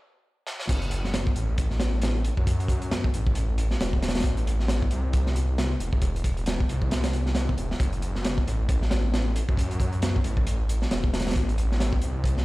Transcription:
0.47 snare
0.59 snare
0.69 F#1, kick, closed hi-hat, crash
0.82 closed hi-hat
0.91 closed hi-hat
1.05 snare
1.14 snare, closed hi-hat
1.27 kick
1.36 A1, closed hi-hat
1.58 kick, closed hi-hat
1.71 snare
1.80 snare, closed hi-hat
2.02 snare, closed hi-hat
2.25 closed hi-hat
2.37 F#2, kick
2.47 kick, closed hi-hat
2.60 closed hi-hat
2.68 kick, closed hi-hat
2.82 closed hi-hat
2.91 snare, closed hi-hat
3.04 kick
3.14 A1, closed hi-hat
3.27 kick
3.35 closed hi-hat
3.58 closed hi-hat
3.71 snare
3.80 E1, snare, closed hi-hat
3.93 kick
4.02 snare, closed hi-hat
4.08 snare, closed hi-hat
4.15 snare, closed hi-hat
4.20 snare, closed hi-hat
4.24 A1, kick, closed hi-hat
4.37 closed hi-hat
4.47 closed hi-hat
4.60 snare
4.68 snare, closed hi-hat
4.82 kick
4.91 C2, closed hi-hat
5.13 kick, closed hi-hat
5.27 snare
5.36 closed hi-hat
5.58 snare, closed hi-hat
5.80 E1, closed hi-hat
5.93 kick
6.02 kick, closed hi-hat
6.16 closed hi-hat
6.24 kick, closed hi-hat
6.37 closed hi-hat
6.46 snare, closed hi-hat
6.60 kick
6.69 C2, closed hi-hat
6.82 kick
6.91 snare, closed hi-hat
7.04 snare, closed hi-hat
7.13 closed hi-hat
7.26 snare
7.35 snare, closed hi-hat
7.49 kick
7.58 E1, closed hi-hat
7.71 snare
7.80 F#1, kick, closed hi-hat
7.93 closed hi-hat
8.02 closed hi-hat
8.15 snare
8.25 snare, closed hi-hat
8.38 kick
8.46 A1, closed hi-hat
8.69 kick, closed hi-hat
8.82 snare
8.91 snare, closed hi-hat
9.14 snare, closed hi-hat
9.36 closed hi-hat
9.49 F#2, kick
9.57 kick, closed hi-hat
9.71 closed hi-hat
9.80 kick, closed hi-hat
9.93 closed hi-hat
10.02 snare, closed hi-hat
10.16 kick
10.24 A1, closed hi-hat
10.37 kick
10.47 closed hi-hat
10.69 closed hi-hat
10.82 snare
10.91 E1, snare, closed hi-hat
11.04 kick
11.14 snare, closed hi-hat
11.19 snare, closed hi-hat
11.27 snare, closed hi-hat
11.31 snare, closed hi-hat
11.36 A1, kick, closed hi-hat
11.49 closed hi-hat
11.58 closed hi-hat
11.72 snare
11.80 snare, closed hi-hat
11.93 kick
12.02 C2, closed hi-hat
12.24 kick, closed hi-hat
12.37 snare

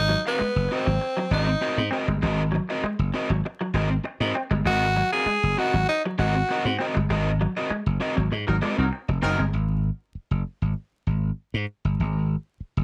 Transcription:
Already playing: G#1 D#4
0.09 F#3, muted overdriven electric guitar stroke
0.25 B3 C4 F#4 A#4 F5, muted clean electric guitar stroke
0.39 G#3, muted overdriven electric guitar stroke, muted slap bass stroke
0.56 F#1
0.69 C4 F#4 A#4 D#5, muted clean electric guitar stroke
0.74 C4
0.86 G#1 F#3, muted overdriven electric guitar stroke
1.01 muted clean electric guitar stroke
1.17 F#3, muted overdriven electric guitar stroke
1.31 G#1 G#3 C4 D#4 F#4 A#4 D#5
1.48 muted overdriven electric guitar stroke
1.61 C4 F#4 A#4 D#5, muted clean electric guitar stroke
1.78 G#2, muted overdriven electric guitar stroke
1.91 C4 F#4 A#4 D#5
2.08 G1 G#3, muted overdriven electric guitar stroke
2.22 G#1 G#3 C4 F#4 A#4 D#5
2.52 F#3, muted overdriven electric guitar stroke
2.69 C4 F#4 A#4 D#5, muted clean electric guitar stroke
2.83 G#3, muted slap bass stroke, muted overdriven electric guitar stroke
2.99 F#1
3.14 C4 F#4 A#4 D#5, muted clean electric guitar stroke
3.30 G#1 F#3, muted overdriven electric guitar stroke
3.45 muted clean electric guitar stroke, muted overdriven electric guitar stroke
3.61 F#3, muted overdriven electric guitar stroke
3.74 G#1 G#3 C4 F#4 A#4 D#5
3.91 muted overdriven electric guitar stroke
4.04 muted overdriven electric guitar stroke, muted clean electric guitar stroke
4.20 G#2 C4 F#4 A#4 D#5
4.35 C4, muted overdriven electric guitar stroke
4.51 G1 G#3, muted overdriven electric guitar stroke
4.66 G#1 G#3 C4 F#4 A#4 D#5
4.96 F#3, muted overdriven electric guitar stroke
5.12 C4 F#4 G#4 A#4 F5, muted clean electric guitar stroke
5.26 G#3, muted slap bass stroke, muted overdriven electric guitar stroke
5.43 F#1
5.57 C4 F#4 A#4 D#5, muted clean electric guitar stroke
5.74 G#1 F#3, muted overdriven electric guitar stroke
5.89 D#4, muted clean electric guitar stroke
6.05 F#3, muted overdriven electric guitar stroke
6.18 G#1 G#3 C4 F#4 A#4 D#5
6.36 muted overdriven electric guitar stroke
6.49 C4 F#4 A#4 D#5, muted clean electric guitar stroke
6.65 G#2, muted overdriven electric guitar stroke
6.79 C4 F#4 A#4 D#5
6.95 G1 G#3, muted overdriven electric guitar stroke
7.10 G#1 G#3 C4 F#4 A#4 D#5
7.41 F#3, muted overdriven electric guitar stroke
7.57 C4 F#4 A#4 D#5, muted clean electric guitar stroke
7.70 G#3, muted slap bass stroke, muted overdriven electric guitar stroke
7.86 F#1
8.00 C4 F#4 A#4 D#5, muted clean electric guitar stroke
8.17 G#1 F#3, muted overdriven electric guitar stroke
8.32 G#2, muted overdriven electric guitar stroke, muted clean electric guitar stroke
8.47 G#1 F#3 D#4 A#4, muted overdriven electric guitar stroke
8.62 G#3 C4 F#4 A#4 D#5
8.78 C2 F#3 D#4 A#4, muted overdriven electric guitar stroke
8.93 muted clean electric guitar stroke
9.08 F1, muted overdriven electric guitar stroke
9.22 F#1 F#3 C4 D#4 F#4 A#4 D#5
9.38 G1 G#3, muted overdriven electric guitar stroke
9.53 G#1
10.15 muted slap bass stroke
10.31 F#1
10.62 G#1
11.07 G#1
11.54 G#2
11.85 G1
12.00 G#1
12.60 muted slap bass stroke
12.77 F#1

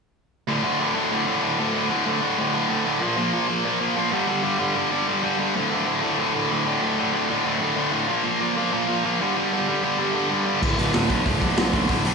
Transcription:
0.48 D2 A2 D3
0.64 D2 A2 D3
0.79 D2 A2 D3
0.95 D2 A2 D3
1.12 D2 A2 D3
1.27 D2 A2 D3
1.42 D2 A2 D3
1.59 D2 A2 D3
1.75 D2 A2 D3
1.90 D2 A2 D3
2.06 D2 A2 D3
2.21 D2 A2 D3
2.38 D2 A2 D3
2.53 D2 A2 D3
2.69 D2 A2 D3
2.85 D2 A2 D3
3.01 A#2 F3 A#3
3.17 A#2 F3 A#3
3.33 A#2 F3 A#3
3.48 A#2 F3 A#3
3.65 A#2 F3 A#3
3.80 A#2 F3 A#3
3.96 A#2 F3 A#3
4.11 G2 D3 G3
4.27 G2 D3 G3
4.43 G2 D3 G3
4.59 G2 D3 G3
4.75 G2 D3 G3
4.90 G2 D3 G3
5.07 G2 D3 G3
5.22 G2 D3 G3
5.38 G2 D3 G3
5.55 D2 A2 D3
5.71 D2 A2 D3
5.85 D2 A2 D3
6.02 D2 A2 D3
6.18 D2 A2 D3
6.34 D2 A2 D3
6.50 D2 A2 D3
6.66 D2 A2 D3
6.82 D2 A2 D3
6.97 D2 A2 D3
7.13 D2 A2 D3
7.29 D2 A2 D3
7.45 D2 A2 D3
7.61 D2 A2 D3
7.76 D2 A2 D3
7.92 D2 A2 D3
8.08 A#2 F3 A#3
8.24 A#2 F3 A#3
8.41 A#2 F3 A#3
8.57 A#2 F3 A#3
8.72 A#2 F3 A#3
8.88 A#2 F3 A#3
9.04 A#2 F3 A#3
9.20 G2 D3 G3
9.36 G2 D3 G3
9.52 G2 D3 G3
9.68 G2 D3 G3
9.83 G2 D3 G3
9.99 G2 D3 G3
10.15 G2 D3 G3
10.31 G2 D3 G3
10.46 G2 D3 G3
10.62 D1 D2 A2 D3, kick, crash
10.77 D1 D2 A2 D3, open hi-hat
10.92 D1 D2 A2 D3, snare, open hi-hat
11.09 B1 D2 A2 D3, kick, open hi-hat
11.26 D1 D2 A2 D3, kick, open hi-hat
11.41 B1 D2 A2 D3, kick, open hi-hat
11.57 B1 D2 A2 D3, snare, open hi-hat
11.73 B1 D2 A2 D3, kick, open hi-hat
11.89 D1 D2 A2 D3, kick, open hi-hat
12.05 B1 D2 A2 D3, open hi-hat

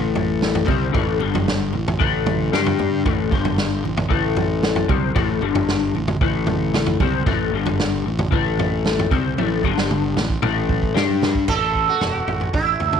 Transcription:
Already playing: A1 A2 E3 A3
0.15 floor tom, high conga
0.42 snare
0.55 floor tom, high conga
0.66 C2 C3 G3 C4, kick, mid tom, high conga, low conga
0.92 A1 A2 E3 A3, kick, floor tom, low conga
1.20 G1 G2 D3 G3, low conga
1.34 floor tom, high conga
1.48 snare
1.73 A1 A2 E3, low conga
1.88 floor tom, mid tom
1.99 A1 A2 E3 A3, kick
2.26 floor tom, mid tom, high conga
2.52 G2 G3 D4 G4, snare, mid tom
2.66 floor tom, high conga
2.79 mid tom, high conga, low conga
3.05 A1 A2 E3 A3, kick, floor tom
3.31 G1 G2 D3 G3, kick, low conga
3.45 floor tom, high conga
3.58 snare
3.84 A1 A2 E3, low conga
3.97 floor tom, mid tom
4.09 A1 A2 E3 A3, kick
4.36 floor tom, high conga
4.63 snare
4.76 floor tom, high conga
4.88 C2 C3 G3 C4, kick, mid tom, high conga, low conga
5.15 A1 A2 E3 A3, kick, floor tom
5.41 G1 G2 D3 G3, low conga
5.55 floor tom, high conga
5.68 snare
5.93 A1 A2 E3, low conga
6.08 floor tom, mid tom
6.21 A1 A2 E3 A3, kick
6.47 floor tom, mid tom, high conga
6.74 snare, mid tom
6.86 floor tom, high conga
7.00 C2 C3 G3 C4, kick, mid tom, high conga, low conga
7.26 A1 A2 E3 A3, kick, floor tom
7.51 G1 G2 D3 G3
7.66 floor tom, high conga
7.80 snare
8.05 A1 A2 E3
8.19 floor tom, mid tom
8.31 A1 A2 E3 A3, kick
8.58 floor tom, high conga
8.86 snare
8.98 floor tom, high conga
9.11 C2 C3 G3 C4, kick, mid tom, high conga, low conga
9.37 A1 A2 E3 A3, high tom, low conga
9.63 G1 G2 D3 G3, kick, high conga, low conga
9.78 snare, high conga
9.91 mid tom
10.16 A1 A2 E3, snare, low conga
10.30 kick
10.42 A1 A2 E3 A3, mid tom
10.69 kick, high conga
10.83 kick
10.94 G2 G3 D4 G4, snare
11.09 high conga
11.22 snare, high conga, low conga
11.35 kick
11.48 A1 A4, kick, floor tom, crash
11.75 kick
11.89 F#4
12.01 E1, snare, floor tom
12.27 A1, floor tom
12.41 floor tom
12.53 A1 E4, kick, floor tom
12.80 D2, floor tom
12.93 floor tom, mid tom

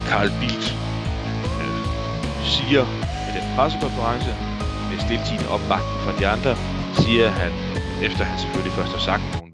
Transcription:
Already playing: A1 A2 E3 A3 C#4 E4 D#5
0.25 A2 E3 A3 C#4 E4, tambourine
0.45 E3 A3
0.64 A1 A2 E3 A3 C#4 E4, snare, open hi-hat, tambourine
0.84 A3 C#4 E4
1.03 A1 A2 E3 A3, muted overdriven electric guitar stroke, kick, tambourine
1.23 A3 C#4 E4, muted distorted electric guitar stroke
1.43 A1 A2 E3 A3 C#5, kick, open hi-hat, tambourine
1.62 E3 A3 C#4 E4
1.82 A1 A2 E3 A3 C#4 E4, kick, tambourine
2.03 A3 C#4 E4, muted distorted electric guitar stroke
2.23 C#2 A2 E3 A3 C#4 E4, snare, open hi-hat, tambourine
2.43 A3 C#4 E4
2.62 A1 A2 E3 A3
2.82 E3 A3 C#4 E4
3.02 G#1 G#2 D#3 G#3 B3 D#4 F#5, kick, tambourine, crash
3.40 G#1 G#2 D#3 G#3, tambourine
3.44 B3 D#4
3.61 D#3 G#3
3.81 G#1 G#2 D#3 G#3 B3, snare, open hi-hat, tambourine
3.85 D#4
4.02 G#3 B3 D#4
4.20 G#1 G#2 D#3 G#3, muted overdriven electric guitar stroke, kick, tambourine
4.40 G#3 B3 D#4, muted distorted electric guitar stroke
4.60 G#1 G#2 D#3 G#3 D#5, kick, open hi-hat, tambourine
4.79 D#3 G#3 B3 D#4
4.84 G#3
4.99 G#1 G#2 D#3 G#3 B3 D#4 E5, kick, tambourine
5.19 G#3 B3 D#4, muted distorted electric guitar stroke
5.38 D#2 G#2 D#3 G#3 B3 D#4 D#5, snare, open hi-hat, tambourine
5.58 G#3 B3 D#4
5.77 G#1 G#2 D#3 G#3 C#5
5.97 D#3 G#3 B3 D#4
6.17 F#1 F#2 C#3 F#3 A3 C#4 D#5, kick, open hi-hat, tambourine
6.56 F#2 C#3 F#3 A3 C#4, tambourine
6.76 C#3 F#3, snare
6.96 F#1 F#2 C#3 F#3 A3 C#5, snare, open hi-hat, tambourine
7.00 C#4
7.16 F#3 A3 C#4
7.35 F#1 F#2 C#3 F#3 B4, muted overdriven electric guitar stroke, kick, tambourine
7.55 F#3 A3 C#4, muted distorted electric guitar stroke
7.75 F#1 F#2 C#3 F#3 A4, kick, open hi-hat, tambourine
7.94 C#3 F#3 A3 C#4
8.14 F#1 F#2 C#3 F#3 A3 C#4 G#4, kick, tambourine
8.34 F#3 A3 C#4, muted distorted electric guitar stroke
8.54 A1 F#2 C#3 F#3 A3 C#4 C#5, snare, open hi-hat, tambourine
8.75 F#3 A3 C#4
8.93 F#1 F#2 C#3 F#3
9.13 C#3 F#3 A3 C#4
9.17 F#3
9.33 A1 A2 E3 A3 C#4 E4 G#4, kick, crash, tambourine

